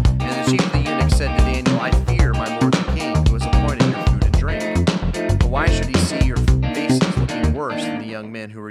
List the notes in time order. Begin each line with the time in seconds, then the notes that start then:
0.05 C2, muted clean electric guitar stroke, kick, closed hi-hat
0.20 A#3 D#4 G4, closed hi-hat
0.31 A#3 D#4 G4, closed hi-hat
0.46 C3, muted clean electric guitar stroke, closed hi-hat
0.59 snare, clap
0.73 C2, muted clean electric guitar stroke
0.85 A#3 D#4 G4, closed hi-hat
1.00 D#2, muted clean electric guitar stroke, closed hi-hat
1.12 C2, muted clean electric guitar stroke, kick, closed hi-hat
1.27 A#3 D#4 G4
1.38 C2 A#3 D#4 G4, kick, closed hi-hat
1.54 muted clean electric guitar stroke, closed hi-hat
1.65 C3, muted clean electric guitar stroke, snare, clap
1.80 A#3 D#4 G4
1.92 C2, muted clean electric guitar stroke, kick, closed hi-hat
2.07 B1, muted clean electric guitar stroke, closed hi-hat
2.19 C2, muted clean electric guitar stroke, kick, closed hi-hat
2.34 A#3 D#4 G4, closed hi-hat
2.45 A#3 D#4 G4, closed hi-hat
2.60 C3, muted clean electric guitar stroke, closed hi-hat
2.73 snare, clap
2.87 C2, muted clean electric guitar stroke
2.99 A#3 D#4 G4, closed hi-hat
3.14 D#2, muted clean electric guitar stroke, closed hi-hat
3.26 C2, muted clean electric guitar stroke, kick, closed hi-hat
3.41 A#3 D#4 G4, closed hi-hat
3.53 C2 A#3 D#4 G4, kick, closed hi-hat
3.68 muted clean electric guitar stroke, closed hi-hat
3.80 C3, snare, clap
3.94 A#3 D#4 G4
4.06 C2, muted clean electric guitar stroke, kick, closed hi-hat
4.21 E1, muted clean electric guitar stroke, kick, closed hi-hat
4.33 F1, muted clean electric guitar stroke, kick, closed hi-hat
4.48 F3 A3 D#4
4.60 F3 A3 D#4, closed hi-hat
4.75 F2, muted clean electric guitar stroke, closed hi-hat
4.88 snare, clap
5.02 F1, muted clean electric guitar stroke
5.13 F3 A3 D#4, closed hi-hat
5.29 G1, muted clean electric guitar stroke, closed hi-hat
5.41 F1, muted clean electric guitar stroke, kick, closed hi-hat
5.55 F3 A3 D#4
5.67 F1 F3 A3 D#4, kick, closed hi-hat
5.82 muted clean electric guitar stroke, closed hi-hat
5.94 F2, muted clean electric guitar stroke, snare, clap
6.09 F3 A3 D#4
6.21 F1, muted clean electric guitar stroke, kick, closed hi-hat
6.36 B1, muted clean electric guitar stroke, closed hi-hat
6.48 C2, muted clean electric guitar stroke, kick, closed hi-hat
6.63 D#3 A#3 D4
6.74 D#3 A#3 D4, closed hi-hat
6.89 C3, muted clean electric guitar stroke, closed hi-hat
7.02 snare, clap
7.16 C2, muted clean electric guitar stroke, closed hi-hat
7.28 D#3 A#3 D4, closed hi-hat
7.43 D#2, muted clean electric guitar stroke, closed hi-hat
7.55 muted clean electric guitar stroke
7.70 D#3 A#3 D4
7.82 D#3 A#3 D4
7.97 muted clean electric guitar stroke
8.08 muted clean electric guitar stroke
8.23 muted clean electric guitar stroke